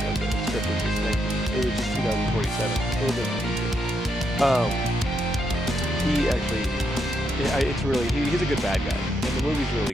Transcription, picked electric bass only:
Already playing: G#1
0.15 G#1
0.30 G#1
0.47 G#1
0.64 F2
0.80 G#1
0.96 G#1
1.13 G#1
1.46 G#1
1.62 F1
1.77 G#1
1.94 G#1
2.10 G#1
2.25 G#1
2.44 A#1
2.58 A#1
2.75 A#1
2.92 A#1
3.06 A#1
3.22 G#2
3.37 A#1
3.55 A#1
3.72 A#1
4.05 A#1
4.21 G#1
4.34 A#1
4.50 A#1
4.67 A#1
4.84 A#1
5.01 F1
5.18 F1
5.34 F1
5.51 F1
5.67 F1
5.82 D#2
5.99 F1
6.15 F1
6.31 C1
6.63 C1
6.79 A#1
6.94 C1
7.10 C1
7.27 C1
7.43 C1
7.60 C1
7.76 C1
7.92 C#1
8.09 A#1
8.25 G1
8.58 C1
8.75 D#1
8.90 C1
9.07 C1
9.23 C#1
9.39 A#1
9.56 G1
9.87 C1

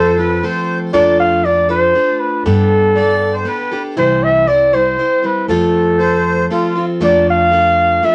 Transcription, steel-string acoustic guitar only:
Already playing: F3 A3 C4 F4 A4
0.18 C4 F4 A4
0.43 A3 C4 F4 A4
0.93 F3 A3 D4 F4 A4
1.44 A3 D4 F4 A4
1.69 D4 F4 A4
1.94 A3 D4 F4 A4
2.46 G3 B3 D4 G4 A4
2.95 B3 D4 G4 A4
3.45 B3 D4 G4 A4
3.71 D4 G4 A4
3.97 C3 E3 G3 C4 E4 C5
4.47 G3 C4 E4 C5
4.73 G3 C4 E4 C5
4.98 G3 C4 E4 C5
5.23 G3 C4 E4 C5
5.49 F3 A3 C4 F4 A4
5.99 A3 C4 F4 A4
6.50 A3 C4 F4 A4
6.75 C4 F4 A4
7.01 F3 A3 D4 F4 A4
7.51 A3 D4 F4 A4
8.02 A3 D4 F4 A4

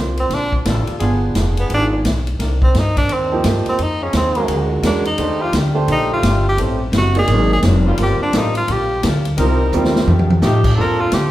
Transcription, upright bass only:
Already playing: C2
0.30 A#1
0.65 A1
0.88 muted upright bass stroke
1.01 G1
1.35 F1
1.70 G#1
2.05 B1
2.39 C2
2.74 G2
3.09 D#2
3.44 G2
3.67 muted upright bass stroke
3.79 F2
4.13 D#2
4.48 D2
4.82 E2
5.19 D#2
5.53 D2
5.88 A#1
6.23 G1
6.57 A1
6.92 F#1
7.28 G#1
7.63 F1
7.98 G1
8.20 muted upright bass stroke
8.33 A1
8.68 A#1
9.04 D2
9.38 C2
9.72 D#2
10.07 F2
10.42 A2
10.76 F2
11.11 D2

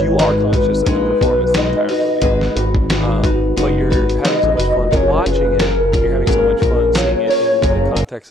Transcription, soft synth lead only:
Already playing: C#5
0.21 B4
0.87 B4
1.55 D#5
1.89 D#5
4.27 D#5
4.94 C#5
5.28 B4
5.60 A#4
5.95 A#4
6.95 C#5
7.29 C#5

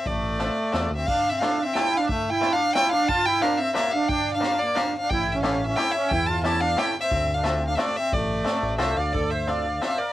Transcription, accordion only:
0.08 A3
0.97 C4
1.08 D4
1.31 C4
1.41 D4
1.64 C4
1.75 E4
1.97 D4
2.09 A3
2.31 E4
2.51 D4
2.75 E4
2.92 D4
3.09 F4
3.26 E4
3.42 D4
3.59 C4
3.77 A#3
3.95 D4
4.10 D4
4.37 D4
4.62 A#3
4.80 D4
5.01 D4
5.13 E4
5.35 C#4
5.47 C#4
5.67 C#4
5.80 E4
5.96 C#4
6.12 E4
6.29 F4
6.45 E4
6.62 D4
6.79 E4
7.02 C4
7.36 D4
7.46 C4
7.68 D4
7.76 C4
7.82 A3
7.98 C4
8.14 A3
8.81 C5
8.98 D5
9.14 A4
9.30 C5
9.48 D5
9.81 C5
9.87 C5 D5
9.98 A#4

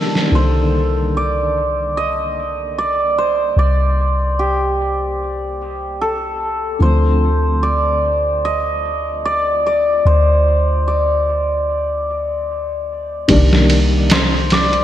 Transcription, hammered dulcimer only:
Already playing: A4
0.35 C5
1.17 D5
1.97 D#5
2.78 D5
3.18 C5
3.59 D5
4.39 G4
6.01 A4
6.82 C5
7.63 D5
8.45 D#5
9.25 D5
9.66 D5
10.07 C5
10.88 D5
14.12 C5
14.53 D5

